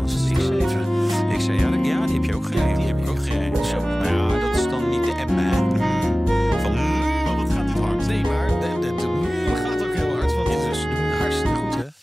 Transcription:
Already playing: nylon-string guitar C3 A3 E4 G4, viola C4, grand piano A4 E5 G5
0.11 upright bass C2, closed hi-hat, shaker
0.15 viola E4
0.35 upright bass F2, nylon-string guitar F#3 C4 F4, viola G4, kick, cross-stick, closed hi-hat, shaker
0.58 nylon-string guitar G#2, upright bass G#2, grand piano C5 F5, kick, closed hi-hat, shaker
0.62 viola F#4, grand piano A#5
0.85 viola F4, closed hi-hat, shaker
1.09 nylon-string guitar F#3 C4 F4, viola D#4, cross-stick, closed hi-hat, shaker
1.34 viola C4, kick, closed hi-hat, shaker
1.58 upright bass D#2, nylon-string guitar D#3 F#3 C4 F4, kick, cross-stick, closed hi-hat, shaker
1.83 closed hi-hat, shaker
2.07 upright bass D#2, closed hi-hat, shaker
2.32 upright bass G#2, kick, closed hi-hat, shaker
2.54 upright bass C#2, nylon-string guitar C#3 F3 A#3 D#4, grand piano F4 C#5 D#5, kick, cross-stick, closed hi-hat, shaker
2.60 grand piano A#5
2.81 closed hi-hat, shaker
3.06 closed hi-hat, shaker
3.31 nylon-string guitar G#3 D4, kick, cross-stick, closed hi-hat, shaker
3.52 upright bass A#1, nylon-string guitar A#2, grand piano G#4 B4, kick, closed hi-hat, shaker
3.56 grand piano D5 A#5
3.79 viola D4, closed hi-hat, shaker
4.04 upright bass F2, nylon-string guitar G#3 B3 D4, closed hi-hat, shaker
4.09 viola F4
4.29 upright bass A#1, viola G#4, kick, cross-stick, closed hi-hat, shaker
4.51 upright bass D#2, nylon-string guitar D#3 A#3 C#4 F#4, grand piano F#4 C#5 D#5, kick, closed hi-hat, shaker
4.57 viola F#4, grand piano A#5
4.79 viola F4, closed hi-hat, shaker
5.03 cross-stick, closed hi-hat, shaker
5.09 viola D#4
5.28 nylon-string guitar F#3 C4 F4, viola C#4, kick, closed hi-hat, shaker
5.52 upright bass G#1, nylon-string guitar G#2, grand piano C5 F5, kick, cross-stick, closed hi-hat, shaker
5.56 viola C4, grand piano A#5
5.77 viola D#4, closed hi-hat, shaker
6.01 upright bass D#2, nylon-string guitar F#3 C4 F4, closed hi-hat, shaker
6.26 upright bass G#1, viola A#4, kick, closed hi-hat, shaker
6.49 upright bass C#2, nylon-string guitar C#3 F3 A#3 D#4, grand piano D#4 A#4 C#5, viola G#4, kick, cross-stick, closed hi-hat
6.55 grand piano F5
6.77 viola D#4, closed hi-hat
7.01 closed hi-hat
7.25 nylon-string guitar F3 A#3 D#4, kick, cross-stick, closed hi-hat
7.50 upright bass G#1, nylon-string guitar G#2, viola C#4, kick, closed hi-hat
7.74 nylon-string guitar F3 A#3 D#4, viola F4, closed hi-hat
7.99 upright bass G#1, viola C#4, closed hi-hat
8.24 upright bass C#2, nylon-string guitar B3 D#4 G#4, viola D#4, kick, cross-stick, closed hi-hat
8.46 upright bass F2, nylon-string guitar F3, grand piano D#4 G#4, kick, closed hi-hat
8.50 grand piano B4 F5
8.73 viola F4, closed hi-hat
8.98 nylon-string guitar B3 D#4 G#4, cross-stick, closed hi-hat
9.23 viola F#4, kick, closed hi-hat
9.45 upright bass A#1, nylon-string guitar A#2 G#3 D4, grand piano D4 G#4 A#4, kick, cross-stick, closed hi-hat
9.50 nylon-string guitar F#4, grand piano F#5
9.72 closed hi-hat
9.96 upright bass F2, nylon-string guitar G#3 D4 F#4, closed hi-hat
10.21 upright bass D2, viola A#4, kick, closed hi-hat
10.44 upright bass D#2, nylon-string guitar D#3 G#3 C#4 F#4, grand piano C#4 F#4 G#4, kick, cross-stick, closed hi-hat
10.50 grand piano F5
10.71 viola G#4, closed hi-hat
10.95 closed hi-hat
11.20 nylon-string guitar G#3 C#4 F#4, kick, cross-stick, closed hi-hat
11.45 upright bass A#1, nylon-string guitar A#2, viola D#4, kick, closed hi-hat
11.70 viola C#4, closed hi-hat

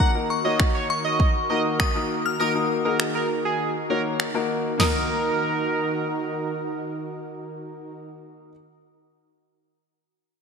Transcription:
Already playing: analog synth pad D#3 D#4 F#4 A#4
0.00 analog synth lead F#5, synth bell A#5, kick
0.14 grand piano A#3 D#4 F#4 A#4
0.30 synth bell C#6
0.44 grand piano A#3 D#4 F#4 C#5, analog synth lead D#5
0.60 finger snap, kick
0.75 analog synth lead C#5
0.90 synth bell C#6
1.04 analog synth lead D#5
1.20 kick
1.50 grand piano A#3 D#4 F#4 A#4, analog synth lead D#5
1.80 synth bell D#6, finger snap, kick
1.95 grand piano A#3 D#4 F#4 A#4
2.26 synth bell F6
2.39 grand piano A#3 D#4 F#4 A#4, analog synth lead A#4, synth bell D#6
2.55 grand piano A#3 D#4 F#4 A#4
2.85 grand piano A#3 D#4 F#4 G#4, analog synth lead A#4
3.00 finger snap
3.15 analog synth lead A#4
3.45 analog synth lead G#4
3.90 grand piano A#3 D#4 F#4 C#5, analog synth lead A#4
4.20 finger snap
4.34 grand piano A#3 D#4 F#4 A#4
4.78 analog synth pad D#3 D#4 F#4 A#4, grand piano A#3 D#4 F#4, analog synth lead A#4, synth bell D#6, snare, floor tom, crash
4.82 grand piano A#4

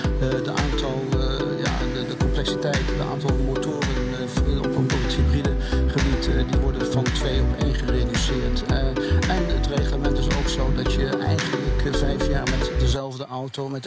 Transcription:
Already playing: ambient pad D3
0.04 ambient pad G3 B3 E4, synth pluck D4 E4 G4 B4, kick
0.31 synth pluck D4 E4 G4 B4
0.58 kick, snare, clap
0.72 synth pluck D4 E4 G4 A4
1.12 synth pluck D4 E4 G4 B4, kick
1.40 synth pluck D4 E4 G4 B4
1.66 kick, snare, clap
1.80 synth pluck D4 E4 G4 B4
2.20 ambient pad G3 F#4, synth pluck D4 F#4 G4 B4, kick
2.47 synth pluck D4 F#4 G4 B4
2.75 kick, snare, clap
2.88 synth pluck D4 F#4 G4 B4
3.28 synth pluck D4 F#4 G4 B4, kick
3.55 synth pluck D4 F#4 G4 B4
3.83 kick, snare, clap
3.96 synth pluck D4 F#4 G4 B4
4.37 sub bass C2, ambient pad C3 E4, synth pluck C4 E4 G4 B4, kick
4.64 synth pluck C4 E4 G4 B4
4.77 sub bass C3
4.91 kick, snare, clap
5.04 synth pluck C4 E4 G4 B4
5.18 sub bass D2
5.44 synth pluck C4 E4 G4 B4, kick
5.72 sub bass C2, synth pluck C4 E4 G4 B4
5.99 sub bass B1, kick, snare, clap
6.12 synth pluck C4 E4 G4 B4
6.26 sub bass A1
6.53 sub bass B1, ambient pad D3 A3 F#4, synth pluck D4 F#4 A4 B4, kick
6.80 synth pluck D4 F#4 A4 B4
6.93 sub bass B2
7.07 kick, snare, clap
7.20 synth pluck D4 F#4 A4 D5
7.34 sub bass B1
7.61 synth pluck D4 F#4 A4 D5, kick
7.88 sub bass A1, synth pluck D4 F#4 A4 B4
8.15 sub bass F#1, kick, snare, clap
8.29 synth pluck D4 F#4 A4 B4
8.42 sub bass D1
8.69 sub bass E1, ambient pad G3 E4, synth pluck D4 E4 G4 B4, kick
8.96 synth pluck D4 E4 G4 B4
9.10 sub bass E2
9.23 kick, snare, clap
9.37 synth pluck D4 E4 G4 D5
9.50 sub bass G1
9.77 synth pluck D4 E4 G4 B4, kick
10.04 sub bass E1, synth pluck D4 E4 G4 B4
10.31 sub bass D1, kick, snare, clap
10.45 synth pluck D4 E4 G4 B4
10.58 sub bass F#1
10.85 sub bass G1, synth pluck D4 F#4 G4 B4, ambient pad F#4
11.12 synth pluck D4 F#4 G4 B4
11.26 sub bass G2
11.40 snare, clap
11.53 synth pluck D4 F#4 G4 B4
11.67 sub bass G1
11.93 sub bass D1, synth pluck D4 F#4 A4 C5
12.20 sub bass D1, synth pluck D4 F#4 A4 C5
12.48 sub bass F#1, snare, clap
12.61 synth pluck D4 F#4 A4 B4
12.75 sub bass B1

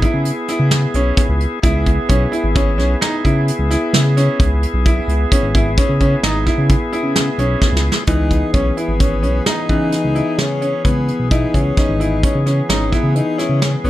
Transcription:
Already playing: tonewheel organ B3 E4 G#4
0.02 grand piano E4, kick, closed hi-hat
0.14 analog synth bass C#3
0.25 closed hi-hat
0.48 grand piano E4, snare, closed hi-hat
0.59 analog synth bass C#3
0.71 snare, closed hi-hat
0.94 analog synth bass B1, grand piano C#4, closed hi-hat
1.17 kick, closed hi-hat
1.29 analog synth bass C#2
1.40 closed hi-hat
1.62 analog synth bass C#2, tonewheel organ B3 E4 G#4, grand piano E4, kick, closed hi-hat
1.86 kick, closed hi-hat
2.09 analog synth bass B1, grand piano C#4, kick, closed hi-hat
2.32 grand piano E4, closed hi-hat
2.44 analog synth bass G#1
2.55 grand piano C#4, kick, closed hi-hat
2.78 analog synth bass B1, grand piano C#4, snare, closed hi-hat
3.01 grand piano D#4, snare, closed hi-hat
3.24 analog synth bass C#3, grand piano E4, kick, closed hi-hat
3.48 closed hi-hat
3.59 analog synth bass C#2
3.71 grand piano E4, snare, closed hi-hat
3.93 analog synth bass C#3, snare, closed hi-hat
4.17 grand piano C#4, snare, closed hi-hat
4.39 analog synth bass C#2, kick, closed hi-hat
4.63 closed hi-hat
4.74 analog synth bass B1
4.86 grand piano E4, kick, closed hi-hat
5.08 analog synth bass C#2, closed hi-hat
5.32 grand piano C#4, kick, closed hi-hat
5.43 analog synth bass G#1
5.55 grand piano E4, kick, closed hi-hat
5.78 grand piano C#4, kick, snare, closed hi-hat
5.89 analog synth bass C#3
6.01 grand piano C#4, kick, closed hi-hat
6.23 analog synth bass G#1, grand piano D#4, snare, closed hi-hat
6.46 grand piano E4, kick, snare, closed hi-hat
6.58 analog synth bass C#3
6.70 kick, closed hi-hat
6.93 grand piano E4, closed hi-hat
7.03 analog synth bass C#3
7.16 snare, closed hi-hat
7.38 analog synth bass B1, grand piano C#4, closed hi-hat
7.62 kick, snare
7.72 analog synth bass C#2
7.77 snare
7.92 snare
8.07 analog synth bass C#2, grand piano E3, tonewheel organ E3 B3 G#4, alto saxophone D#4, kick, closed hi-hat
8.31 kick, closed hi-hat
8.53 analog synth bass B1, alto saxophone C#4, grand piano C#4, kick, closed hi-hat
8.77 alto saxophone B3, grand piano E4, closed hi-hat
8.88 analog synth bass G#1
9.00 grand piano C#4, kick, closed hi-hat
9.23 analog synth bass B1, grand piano C#4, closed hi-hat
9.46 grand piano D#4, alto saxophone D#4, snare, closed hi-hat
9.69 analog synth bass C#3, grand piano E3, kick, closed hi-hat
9.92 snare, closed hi-hat
10.04 analog synth bass C#2
10.15 grand piano E4, closed hi-hat
10.38 analog synth bass C#3, alto saxophone C#4, snare, closed hi-hat
10.62 grand piano C#4, closed hi-hat
10.84 analog synth bass C#2, alto saxophone B3, kick, closed hi-hat
11.08 closed hi-hat
11.19 analog synth bass B1
11.31 alto saxophone D#4, grand piano E4, kick, closed hi-hat
11.54 analog synth bass C#2, alto saxophone C#4, kick, closed hi-hat
11.77 grand piano C#4, alto saxophone D#4, kick, snare, closed hi-hat
11.89 analog synth bass G#1
12.00 grand piano E4, closed hi-hat
12.23 grand piano C#4, kick, closed hi-hat
12.35 analog synth bass C#3
12.46 grand piano C#4, snare, closed hi-hat
12.69 analog synth bass G#1, alto saxophone C#4, grand piano D#4, snare, closed hi-hat
12.92 alto saxophone B3, grand piano E4, kick, snare, closed hi-hat
13.03 analog synth bass C#3
13.16 alto saxophone D#4, closed hi-hat
13.38 alto saxophone C#4, grand piano E4, snare, closed hi-hat
13.49 analog synth bass C#3
13.62 alto saxophone C#4, snare, closed hi-hat
13.84 analog synth bass B1, alto saxophone B3, grand piano C#4, closed hi-hat

